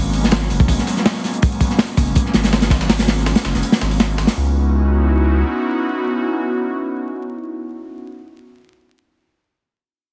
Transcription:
Already playing: sub bass G#1, analog synth pad F#3 G#3 A#3 B3 C#4
0.14 closed hi-hat, open hi-hat
0.24 snare
0.31 snare, closed hi-hat, open hi-hat
0.42 snare
0.50 sub bass F#1, analog synth pad F#3 G#3 A#3 B3 C#4, closed hi-hat, open hi-hat
0.60 sub bass F#1, kick
0.68 sub bass G#1, kick, closed hi-hat, open hi-hat
0.79 snare
0.87 snare, closed hi-hat, open hi-hat
0.97 snare
1.06 snare, closed hi-hat, open hi-hat
1.15 snare, closed hi-hat
1.24 snare, closed hi-hat, open hi-hat
1.33 closed hi-hat
1.42 analog synth pad F#3 G#3 A#3 B3 C#4, kick, closed hi-hat, open hi-hat
1.52 closed hi-hat
1.61 kick, closed hi-hat, open hi-hat
1.70 snare
1.78 snare, closed hi-hat, open hi-hat
1.89 closed hi-hat
1.97 sub bass F#1, analog synth pad F#3 G#3 A#3 B3 C#4, kick, closed hi-hat, open hi-hat
2.07 sub bass F#1, closed hi-hat
2.15 kick, closed hi-hat, open hi-hat
2.26 snare
2.34 sub bass G#1, snare, closed hi-hat, open hi-hat
2.44 snare, open hi-hat
2.53 snare, closed hi-hat, open hi-hat
2.62 snare, open hi-hat
2.70 kick, snare, closed hi-hat, open hi-hat
2.81 snare, closed hi-hat
2.89 analog synth pad F#3 G#3 A#3 B3 C#4, snare, closed hi-hat, open hi-hat
2.99 snare, open hi-hat
3.08 snare, closed hi-hat, open hi-hat
3.18 snare
3.26 snare, closed hi-hat, open hi-hat
3.35 snare, open hi-hat
3.45 sub bass F#1, analog synth pad F#3 G#3 A#3 B3 C#4, snare, closed hi-hat
3.54 sub bass F#1, snare, open hi-hat
3.63 closed hi-hat, open hi-hat
3.72 snare, open hi-hat
3.81 sub bass G#1, snare, closed hi-hat
3.91 analog synth pad F#3 G#3 A#3 B3 C#4, closed hi-hat, open hi-hat
4.00 snare, closed hi-hat, open hi-hat
4.18 sub bass G#1, snare, closed hi-hat, open hi-hat
4.27 snare, closed hi-hat, open hi-hat
4.36 sub bass C#2, analog synth pad B3 C#4 D#4 E4 F#4

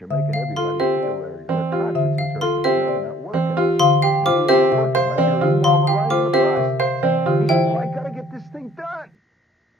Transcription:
0.10 marimba D3 E5
0.33 xylophone F5
0.56 grand piano F4, marimba A4, xylophone C6
0.80 grand piano C4, marimba G4, xylophone E5
1.03 marimba D5
1.49 marimba E3, grand piano C4
1.72 grand piano F4, marimba G4
1.95 marimba D3 E5
2.18 xylophone F5
2.41 grand piano F4, marimba A4, xylophone C6
2.64 grand piano C4, marimba G4, xylophone E5
2.88 marimba D5
3.34 marimba E3, grand piano C4
3.57 grand piano F4, marimba G4
3.79 marimba D3 F5, xylophone C6
4.02 grand piano G4, xylophone F5
4.26 grand piano F4, marimba C5, xylophone D6
4.49 grand piano C4, marimba G4, xylophone E5
4.72 marimba C3 E5
4.95 grand piano C5, xylophone F5
5.18 marimba E3 D5, grand piano C4
5.41 marimba D3 G4, grand piano F4
5.64 marimba D3 F5, xylophone C6
5.87 grand piano G4, xylophone F5
6.10 grand piano F4, marimba C5, xylophone D6
6.33 grand piano C4, marimba G4, xylophone E5
6.57 marimba C3 E5
6.80 grand piano C5, xylophone F5
7.03 marimba E3 D5, grand piano C4
7.26 marimba D3 G4, grand piano F4
7.49 marimba E3 C5, grand piano E4, xylophone G5

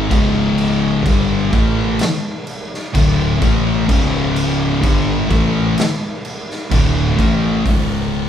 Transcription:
Already playing: distorted electric guitar G#3
0.11 fingered electric bass C#1, distorted electric guitar C#2 G#2 C#3, kick, crash
0.58 crash
1.04 fingered electric bass G1, distorted electric guitar G2 D3 G3, kick, crash
1.52 fingered electric bass A1, distorted electric guitar A2 E3 A3, kick, crash
1.99 snare, crash
2.47 crash
2.74 snare
2.94 fingered electric bass D1, distorted electric guitar D2 A2 D3, kick, crash
3.41 fingered electric bass A1, distorted electric guitar A2 E3 A3, kick, crash
3.89 fingered electric bass C#1, distorted electric guitar C#2 G#2 C#3, kick, crash
4.36 crash
4.83 fingered electric bass G1, distorted electric guitar G2 D3 G3, kick, crash
5.30 fingered electric bass A1, distorted electric guitar A2 E3 A3, kick, crash
5.78 snare, crash
6.25 crash
6.51 snare
6.71 fingered electric bass D1, distorted electric guitar D2 A2 D3, kick, crash
7.17 fingered electric bass A1, distorted electric guitar A2 E3 A3, kick, crash
7.65 fingered electric bass C#1, distorted electric guitar C#2 G#2 C#3, kick, open hi-hat

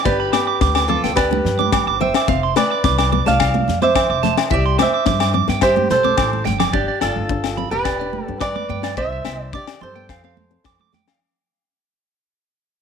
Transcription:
0.05 upright bass G1, nylon-string guitar B3, steel-string acoustic guitar G4 B4, clean electric guitar D5, kick, snare
0.20 clean electric guitar B5
0.33 nylon-string guitar B3, clean electric guitar D6, snare, low agogo
0.47 clean electric guitar D6
0.61 upright bass D2, clean electric guitar D6, kick, snare
0.75 clean electric guitar D6, snare, low agogo
0.88 nylon-string guitar C4, steel-string acoustic guitar F4 A4, clean electric guitar D6, low conga
1.04 upright bass D2, nylon-string guitar B3, clean electric guitar G5, snare
1.16 steel-string acoustic guitar G4 B4, clean electric guitar D5, kick, snare, low agogo
1.31 nylon-string guitar D4, high conga
1.45 upright bass G2, snare, low conga
1.59 nylon-string guitar D4, clean electric guitar D6, high conga
1.72 clean electric guitar D6, kick, snare, low agogo
1.87 upright bass G1, clean electric guitar D6
2.00 nylon-string guitar B3, steel-string acoustic guitar C5 E5, clean electric guitar G5, low conga
2.14 clean electric guitar D6, snare, low agogo
2.28 upright bass F1, nylon-string guitar C4, clean electric guitar F5, kick, snare
2.43 clean electric guitar C6
2.56 nylon-string guitar A3, steel-string acoustic guitar B4 D5, clean electric guitar D6, snare, low agogo
2.71 clean electric guitar D6
2.84 upright bass C2, nylon-string guitar C4, clean electric guitar D6, kick, snare
2.98 clean electric guitar D6, snare, low agogo
3.12 nylon-string guitar B3, clean electric guitar D6, low conga
3.26 upright bass C2, nylon-string guitar A3, steel-string acoustic guitar D5 F5, clean electric guitar A5, snare
3.40 clean electric guitar F5, kick, snare, low agogo
3.54 nylon-string guitar C4, high conga
3.68 upright bass F2, snare, low conga
3.82 nylon-string guitar C4, steel-string acoustic guitar C5 E5, clean electric guitar D6, high conga
3.95 clean electric guitar D6, kick, snare, low agogo
4.10 upright bass F1, clean electric guitar D6
4.23 nylon-string guitar A3, clean electric guitar A5, snare, low conga
4.38 muted clean electric guitar stroke, snare, low agogo
4.50 upright bass C2, nylon-string guitar E4, steel-string acoustic guitar G4 D5, clean electric guitar E5, kick
4.66 clean electric guitar C6
4.79 nylon-string guitar C4, steel-string acoustic guitar C5 E5, clean electric guitar D6, snare, high conga, low agogo
4.94 clean electric guitar D6
5.06 upright bass G2, nylon-string guitar D4, clean electric guitar D6, kick, snare, low conga
5.20 clean electric guitar D6, snare, low agogo
5.34 nylon-string guitar C4, clean electric guitar D6, low conga
5.48 upright bass G2, nylon-string guitar B3, clean electric guitar G5, snare
5.61 steel-string acoustic guitar G4 C5, clean electric guitar E5, kick, snare, low agogo
5.76 nylon-string guitar C4, high conga
5.90 upright bass B1, steel-string acoustic guitar A4 C5, snare, low conga
6.04 nylon-string guitar C4, clean electric guitar D6, high conga
6.17 upright bass A1, clean electric guitar D6, kick, snare, low agogo
6.33 high conga
6.45 upright bass G1, nylon-string guitar A3, clean electric guitar G5, snare, low conga
6.60 clean electric guitar D6, snare, low conga, low agogo
6.73 upright bass G1, nylon-string guitar D4, steel-string acoustic guitar D4 G4, clean electric guitar D5, kick
6.88 clean electric guitar D5
7.01 upright bass G1, steel-string acoustic guitar F4 A4, clean electric guitar D5, snare, low agogo
7.16 upright bass G1, high conga
7.29 nylon-string guitar D4, kick
7.44 snare, low agogo
7.57 nylon-string guitar C4, clean electric guitar B5, low conga
7.71 upright bass E1, nylon-string guitar B3, steel-string acoustic guitar G4 B4, clean electric guitar G5
7.85 clean electric guitar D5, kick, snare, low agogo
8.00 nylon-string guitar D4, clean electric guitar D5
8.13 high conga
8.25 upright bass G2, nylon-string guitar D4, steel-string acoustic guitar A4
8.40 steel-string acoustic guitar B4 D5, clean electric guitar D6, kick, snare, low agogo
8.56 clean electric guitar D6, high conga
8.69 upright bass G2, nylon-string guitar B3, clean electric guitar G5, high conga, low conga
8.83 clean electric guitar D5, snare, low agogo
8.97 upright bass C2, nylon-string guitar C4, steel-string acoustic guitar C5 E5, clean electric guitar E5, kick
9.12 clean electric guitar E5
9.25 upright bass C2, nylon-string guitar B3, clean electric guitar E5, snare, low agogo
9.43 steel-string acoustic guitar D5
9.53 nylon-string guitar D4, steel-string acoustic guitar G4 D5, clean electric guitar D6, kick
9.67 snare, low agogo
9.81 upright bass G2, nylon-string guitar C4, steel-string acoustic guitar A4 C5, clean electric guitar C6, low conga
9.96 nylon-string guitar B3, clean electric guitar G5
10.09 upright bass F2, clean electric guitar F5, kick, snare, low agogo
10.24 nylon-string guitar C4, clean electric guitar F5
10.37 high conga
10.51 nylon-string guitar C4
10.64 upright bass F2, clean electric guitar D6, kick, snare, low agogo
10.80 clean electric guitar D6, high conga
10.92 nylon-string guitar A3, clean electric guitar G5, snare, high conga, low conga
11.08 clean electric guitar F5, snare, low agogo

